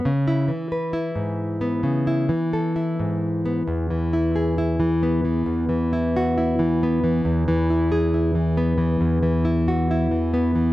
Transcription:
\new Staff \with { instrumentName = "Nylon-string guitar" } { \time 4/4 \key e \major \tempo 4 = 67 << { r16 e'8 b'16 e'8. b8 e'8 a'16 e'8. b16 | r8 e'16 gis'16 e'8 b4 e'16 fis'16 e'8 b8 | r8 e'16 gis'16 e'8 b4 e'16 fis'16 e'8 b8 | } \\ { cis8 e8. gis,8. cis8 e8. gis,8. | e,16 e4 e8 e16 e,16 e4 e8 e16 | e,16 e4 e8 e16 e,16 e4 e8 e16 | } >> }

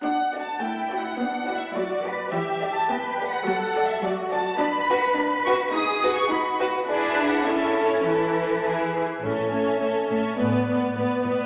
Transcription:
<<
  \new Staff \with { instrumentName = "Violin section" } { \time 2/4 \key d \major \tempo 4 = 105 \tuplet 3/2 { fis''4 a''8 g''4 fis''8~ } | \tuplet 3/2 { fis''4 e''8 } d''4 | \tuplet 3/2 { e''4 a''8 g''4 fis''8~ } | \tuplet 3/2 { fis''4 e''8 } d''8 a''8 |
\key a \major b''4. cis'''8 | \tuplet 3/2 { dis'''4 cis'''8 } b''8 r8 | \tuplet 3/2 { d''4 fis''8 e''4 cis''8 } | b'4. r8 |
e''8 e''8 e''8 e''8 | d''8 d''8 d''8 d''8 | }
  \new Staff \with { instrumentName = "Violin section" } { \time 2/4 \key d \major r8 <fis' d''>8 r8 <fis' d''>8 | r8 <fis' d''>8 r8 <fis' d''>8 | r8 <g' d''>8 r8 <g' d''>8 | r8 <fis' d''>8 r8 <fis' d''>8 |
\key a \major r8 <fis' b'>16 r8. <fis' b'>16 r16 | r8 <fis' b'>16 r8. <fis' b'>16 r16 | <e' gis'>4 <e' a'>4 | <e' a'>4 <e' gis'>8 r8 |
a'8 a'8 a'8 a'8 | b'8 b'8 b'8 b'8 | }
  \new Staff \with { instrumentName = "Cello section" } { \time 2/4 \key d \major r4 e'4 | d'8 e'8 fis'8 b'8 | g'4 b'4 | a'4 fis'4 |
\key a \major b'2 | gis'4 fis'4 | b'4 a'4 | b'4. r8 |
a,8 a,8 a,8 a,8 | a,8 a,8 a,8 a,8 | }
  \new Staff \with { instrumentName = "Viola section" } { \time 2/4 \key d \major d'4 a4 | b4 fis4 | e4 b4 | fis4 fis4 |
\key a \major d'4 d'4 | dis'4 dis'4 | d'4 cis'4 | e4 e8 r8 |
cis'8 cis'8 cis'8 cis'8 | b8 b8 b8 b8 | }
  \new Staff \with { instrumentName = "Double bass section" } { \clef bass \time 2/4 \key d \major r2 | r2 | r2 | r2 |
\key a \major r2 | r2 | r2 | r2 |
a,,8 r4. | a,,8 r4. | }
>>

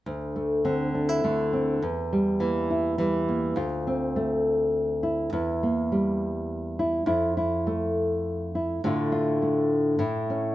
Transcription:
\new Staff \with { instrumentName = "Nylon-string guitar" } { \time 3/4 \key d \minor \tempo 4 = 103 << { r8 a8 c'8 d'16 e'16 a8 c'8 | r8 g8 bes8 e'8 g8 bes8 | f'8 c'8 a4. e'8 | e'8 bes8 g4. e'8 |
e'8 e'8 a4. e'8 | <d a f'>8 f'8 a4 e'8 cis'8 | } \\ { d,4 d4 d4 | e,4 e4 e4 | d,2. | e,2. |
f,2. | a,2 a,4 | } >> }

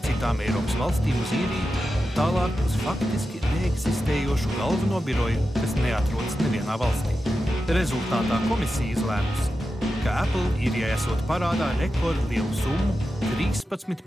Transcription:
<<
  \new Staff \with { instrumentName = "Overdriven electric guitar" } { \clef bass \time 4/4 \key cis \minor \tempo 4 = 141 <cis, gis,>16 <cis, gis,>8 r16 <cis, gis,>16 <cis, gis,>16 <b, fis>16 r16 <cis, gis,>8 <b, fis>16 <b, fis b>8 <cis, gis, cis>8 <fis, cis>16 | <cis, gis,>16 <cis, gis,>8 r16 <cis, gis,>16 <cis, gis,>16 <b, fis>16 r16 <cis, gis,>8 <b, fis>16 <cis, gis,>16 <cis, gis,>16 <cis, gis,>16 r8 | <cis, gis,>16 <cis, gis,>8 r16 <cis, gis,>16 <cis, gis,>16 <b, fis>16 r16 <cis, gis,>8 <b, fis>16 <cis, gis,>16 <cis, gis,>16 <cis, gis,>16 r8 | <cis, gis,>16 <cis, gis,>8 r16 <cis, gis,>16 <cis, gis,>16 <b, fis>16 r16 <cis, gis,>8 <b, fis>16 <cis, gis,>16 <cis, gis,>16 <cis, gis,>16 r8 |
<cis, gis,>16 <cis, gis,>8 r16 <cis, gis,>16 <cis, gis,>16 <b, fis>16 r16 <cis, gis,>8 <b, fis>16 <b, fis b>8 <cis, gis, cis>8 <fis, cis>16 | <cis, gis, cis>8 <cis, gis,>8 <cis, gis,>8 <cis, gis, cis>8 <cis, gis,>8 <cis, gis,>8 <cis, gis, cis>8 <cis, gis,>8 | <cis, gis, cis>8 <cis, gis,>8 <cis, gis,>8 <cis, gis, cis>8 <cis, gis,>8 <cis, gis,>8 <e, b, e>8 <e, b,>8 | <cis, gis, cis>8 <cis, gis,>8 <cis, gis,>8 <cis, gis, cis>8 <cis, gis,>8 <cis, gis,>8 <cis, gis, cis>8 <cis, gis,>8 | }
  \new Staff \with { instrumentName = "Overdriven electric guitar" } { \clef bass \time 4/4 \key cis \minor <cis, gis,>16 <cis, gis,>8 r16 <cis, gis,>16 <cis, gis,>16 <b, fis>16 r16 <cis, gis,>8 <b, fis>16 <b, fis b>8 <cis, gis, cis>8 <fis, cis>16 | <cis, gis,>16 <cis, gis,>8 r16 <cis, gis,>16 <cis, gis,>16 <b, fis>16 r16 <cis, gis,>8 <b, fis>16 <cis, gis,>16 <cis, gis,>16 <cis, gis,>16 r8 | <cis, gis,>16 <cis, gis,>8 r16 <cis, gis,>16 <cis, gis,>16 <b, fis>16 r16 <cis, gis,>8 <b, fis>16 <cis, gis,>16 <cis, gis,>16 <cis, gis,>16 r8 | <cis, gis,>16 <cis, gis,>8 r16 <cis, gis,>16 <cis, gis,>16 <b, fis>16 r16 <cis, gis,>8 <b, fis>16 <cis, gis,>16 <cis, gis,>16 <cis, gis,>16 r8 |
<cis, gis,>16 <cis, gis,>8 r16 <cis, gis,>16 <cis, gis,>16 <b, fis>16 r16 <cis, gis,>8 <b, fis>16 <b, fis b>8 <cis, gis, cis>8 <fis, cis>16 | <cis, gis, cis>8 <cis, gis,>8 <cis, gis,>8 <cis, gis, cis>8 <cis, gis,>8 <cis, gis,>8 <cis, gis, cis>8 <cis, gis,>8 | <cis, gis, cis>8 <cis, gis,>8 <cis, gis,>8 <cis, gis, cis>8 <cis, gis,>8 <cis, gis,>8 <e, b, e>8 <e, b,>8 | <cis, gis, cis>8 <cis, gis,>8 <cis, gis,>8 <cis, gis, cis>8 <cis, gis,>8 <cis, gis,>8 <cis, gis, cis>8 <cis, gis,>8 | }
  \new Staff \with { instrumentName = "Picked electric bass" } { \clef bass \time 4/4 \key cis \minor cis,,16 cis,,8 r16 cis,,16 cis,,16 b,,16 r16 cis,,8 b,,16 b,,8 cis,,8 fis,,16 | cis,,16 cis,,8 r16 cis,,16 cis,,16 b,,16 r16 cis,,8 b,,16 cis,,16 cis,,16 cis,,16 r8 | cis,,16 cis,,8 r16 cis,,16 cis,,16 b,,16 r16 cis,,8 b,,16 cis,,16 cis,,16 cis,,16 r8 | cis,,16 cis,,8 r16 cis,,16 cis,,16 b,,16 r16 cis,,8 b,,16 cis,,16 cis,,16 cis,,16 r8 |
cis,,16 cis,,8 r16 cis,,16 cis,,16 b,,16 r16 cis,,8 b,,16 b,,8 cis,,8 fis,,16 | cis,,8 cis,,8 cis,,8 cis,,8 cis,,8 b,,8 fis,,8 cis,,8 | cis,,8 cis,,8 cis,,8 cis,,8 cis,,8 cis,,8 e,,8 bis,,8 | cis,,8 cis,,8 cis,,8 cis,,8 cis,,8 b,,8 fis,,8 cis,,8 | }
  \new DrumStaff \with { instrumentName = "Drums" } \drummode { \time 4/4 <hho bd>8 <hho bd>8 <hho sn>8 <hho bd>8 <hho bd>16 sn16 hho8 <hho sn>8 hho16 bd16 | <cymc bd>8 <hho bd>8 <hho sn>8 <hho bd>8 <hho bd>16 sn16 hho8 <hho sn>8 hho8 | <hho bd>8 <hho bd>8 <hho sn>8 <hho bd>8 <hho bd>16 sn16 hho8 <hho sn>8 hho8 | <hho bd>8 <hho bd>8 <hho sn>8 <hho bd>8 <hho bd>16 sn16 hho8 <hho sn>8 hho8 |
<hho bd>8 <hho bd>8 <hho sn>8 <hho bd>8 <hho bd>16 sn16 hho8 sn16 sn16 sn16 sn16 | <hho bd>8 <hho bd>8 <hho sn>8 <hho bd>8 <hho bd>8 hho8 <hho sn>8 <hho bd>8 | <hho bd>8 <hho bd>8 <hho sn>8 <hho bd>8 <hho bd>8 hho8 <hho sn>8 <hho bd>8 | <hho bd>8 <hho bd>8 <hho sn>8 <hho bd>8 <hho bd>8 hho8 <hho sn>8 <hho bd>8 | }
>>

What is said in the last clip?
citām Eiropas valstīm uz īriju un tālāk uz faktiski neeksistējošu galveno biroju, kas neatrodas nevienā valstī. Rezultātā komisija izlēmusi, ka Apple ir jāiesot parādā rekordlielu summu- 13